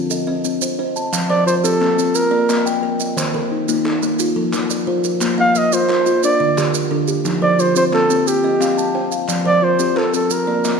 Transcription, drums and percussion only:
0.10 maracas medium
0.45 maracas medium
0.62 maracas medium
0.96 maracas medium
1.13 clap medium
1.13 maracas medium
1.31 clap soft
1.48 maracas medium
1.65 clap soft
1.65 maracas medium
1.82 clap medium
1.99 maracas medium
2.15 maracas medium
2.49 clap medium
2.49 maracas medium
2.66 clap soft
2.66 maracas medium
3.00 maracas medium
3.18 clap medium
3.18 maracas medium
3.34 clap soft
3.69 clap soft
3.69 maracas medium
3.86 clap medium
4.03 maracas medium
4.19 maracas medium
4.53 clap medium
4.53 maracas medium
4.70 clap soft
4.70 maracas medium
5.04 maracas medium
5.21 clap medium
5.21 maracas medium
5.39 clap soft
5.55 maracas medium
5.72 clap soft
5.72 maracas medium
5.89 clap medium
6.06 maracas medium
6.23 maracas medium
6.58 clap medium
6.58 maracas medium
6.74 clap soft
6.74 maracas medium
7.08 maracas medium
7.25 clap medium
7.25 maracas medium
7.59 maracas medium
7.76 maracas medium
7.93 clap soft
8.10 maracas medium
8.28 maracas medium
8.61 clap medium
8.61 maracas medium
8.78 clap soft
8.78 maracas medium
8.95 clap soft
9.12 maracas medium
9.28 clap medium
9.28 maracas medium
9.45 clap soft
9.79 clap soft
9.79 maracas medium
9.97 clap soft
10.14 maracas medium
10.30 maracas medium
10.64 clap medium
10.64 maracas medium

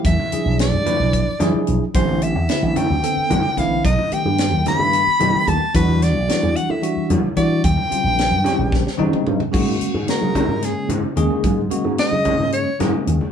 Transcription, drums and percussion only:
0.05 kick loud
0.05 closed hi-hat medium
0.05 high conga medium
0.19 low conga medium
0.32 closed hi-hat medium
0.32 low conga soft
0.59 snare loud
0.59 closed hi-hat medium
0.73 high conga medium
0.86 closed hi-hat medium
0.86 low conga medium
1.00 low conga soft
1.13 kick loud
1.13 closed hi-hat medium
1.27 low conga soft
1.40 snare soft
1.40 closed hi-hat medium
1.40 high conga medium
1.40 low conga loud
1.67 closed hi-hat soft
1.67 low conga soft
1.94 kick loud
1.94 closed hi-hat medium
1.94 high conga medium
2.08 low conga medium
2.22 closed hi-hat medium
2.49 snare medium
2.49 closed hi-hat medium
2.62 high conga medium
2.76 closed hi-hat medium
2.76 low conga loud
2.90 low conga soft
3.04 closed hi-hat medium
3.30 closed hi-hat medium
3.30 high conga medium
3.30 low conga loud
3.57 kick medium
3.57 snare soft
3.57 closed hi-hat medium
3.85 kick loud
3.85 closed hi-hat medium
3.85 high conga medium
3.99 low conga medium
4.12 closed hi-hat medium
4.38 snare loud
4.38 closed hi-hat medium
4.52 high conga medium
4.66 snare soft
4.66 closed hi-hat medium
4.66 low conga medium
4.80 low conga soft
4.93 closed hi-hat medium
5.20 closed hi-hat medium
5.20 high conga medium
5.20 low conga loud
5.47 kick medium
5.47 closed hi-hat medium
5.75 kick loud
5.75 closed hi-hat medium
5.75 high conga medium
5.88 low conga medium
6.02 snare soft
6.02 closed hi-hat medium
6.29 snare loud
6.29 closed hi-hat medium
6.43 high conga medium
6.56 closed hi-hat medium
6.70 low conga soft
6.83 closed hi-hat medium
7.10 closed hi-hat medium
7.10 high conga loud
7.10 low conga medium
7.37 kick medium
7.37 closed hi-hat medium
7.64 kick loud
7.64 closed hi-hat medium
7.64 high conga medium
7.77 low conga medium
7.92 closed hi-hat medium
8.19 snare loud
8.19 closed hi-hat medium
8.31 high conga medium
8.44 snare soft
8.44 closed hi-hat soft
8.44 low conga medium
8.72 kick loud
8.72 snare medium
8.87 snare medium
8.99 high conga medium
8.99 low conga medium
9.13 mid tom medium
9.13 low conga soft
9.27 mid tom medium
9.40 floor tom medium
9.53 kick loud
9.53 crash loud
9.53 high conga medium
9.81 closed hi-hat medium
9.95 low conga medium
10.08 snare loud
10.08 closed hi-hat medium
10.21 high conga medium
10.21 low conga soft
10.35 kick medium
10.35 closed hi-hat medium
10.35 low conga medium
10.62 snare soft
10.62 closed hi-hat medium
10.89 closed hi-hat medium
10.89 low conga loud
11.04 low conga soft
11.17 closed hi-hat soft
11.30 low conga medium
11.44 kick loud
11.44 closed hi-hat medium
11.44 high conga medium
11.71 closed hi-hat medium
11.84 low conga medium
11.98 snare loud
11.98 closed hi-hat medium
12.12 high conga medium
12.12 low conga soft
12.25 kick medium
12.25 closed hi-hat soft
12.25 low conga loud
12.52 closed hi-hat medium
12.80 snare soft
12.80 closed hi-hat medium
12.80 high conga loud
12.80 low conga loud
12.94 low conga soft
13.07 closed hi-hat medium
13.21 low conga medium

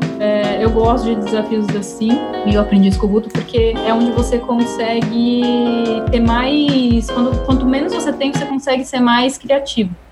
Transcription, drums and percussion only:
0.02 snare loud
0.02 closed hi-hat medium
0.43 snare soft
0.43 closed hi-hat medium
0.66 kick medium
0.66 closed hi-hat soft
0.84 kick loud
0.84 closed hi-hat medium
1.28 closed hi-hat medium
1.68 snare loud
1.68 closed hi-hat medium
2.10 closed hi-hat medium
2.50 kick medium
2.50 closed hi-hat medium
2.92 kick medium
2.92 closed hi-hat medium
3.35 snare loud
3.35 closed hi-hat medium
3.57 kick medium
3.77 open hi-hat soft
4.01 closed hi-hat soft
4.17 kick medium
4.17 closed hi-hat medium
4.61 closed hi-hat medium
5.02 snare loud
5.02 closed hi-hat medium
5.44 closed hi-hat medium
5.85 closed hi-hat medium
6.07 kick medium
6.25 kick medium
6.25 closed hi-hat medium
6.68 snare loud
6.68 closed hi-hat medium
6.91 kick medium
7.10 open hi-hat soft
7.32 kick medium
7.32 closed hi-hat soft
7.50 kick loud
7.50 closed hi-hat medium
7.94 closed hi-hat medium
8.35 snare loud
8.35 closed hi-hat medium

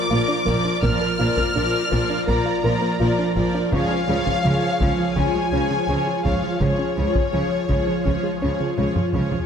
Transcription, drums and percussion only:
0.47 taiko medium
0.83 taiko medium
1.37 taiko medium
1.92 taiko medium
2.28 taiko medium
3.36 taiko medium
3.72 taiko medium
4.27 taiko medium
4.81 taiko medium
5.17 taiko medium
6.25 taiko medium
6.61 taiko medium
7.15 taiko medium
7.70 taiko medium
8.06 taiko medium
8.78 taiko mid medium
8.96 taiko low-mid medium
9.14 taiko mid medium
9.32 taiko low medium

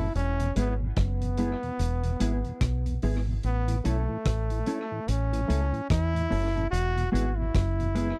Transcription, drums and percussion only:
0.15 closed hi-hat medium
0.39 closed hi-hat medium
0.56 closed hi-hat medium
0.96 kick loud
0.96 cross-stick loud
0.96 closed hi-hat medium
1.21 closed hi-hat medium
1.37 closed hi-hat medium
1.63 closed hi-hat soft
1.79 closed hi-hat medium
2.03 closed hi-hat soft
2.20 closed hi-hat medium
2.44 closed hi-hat soft
2.61 kick loud
2.61 cross-stick loud
2.61 closed hi-hat loud
2.86 closed hi-hat medium
3.02 open hi-hat medium
3.43 closed hi-hat medium
3.68 closed hi-hat medium
3.85 closed hi-hat medium
4.25 kick loud
4.25 cross-stick loud
4.25 closed hi-hat medium
4.50 closed hi-hat medium
4.66 closed hi-hat medium
5.08 closed hi-hat medium
5.33 closed hi-hat soft
5.50 closed hi-hat medium
5.74 closed hi-hat soft
5.90 kick loud
5.90 cross-stick loud
5.90 closed hi-hat loud
6.16 closed hi-hat medium
6.32 open hi-hat medium
6.57 closed hi-hat soft
6.73 closed hi-hat medium
6.97 closed hi-hat medium
7.15 closed hi-hat medium
7.54 kick loud
7.54 cross-stick loud
7.54 closed hi-hat medium
7.80 closed hi-hat medium
7.95 closed hi-hat medium

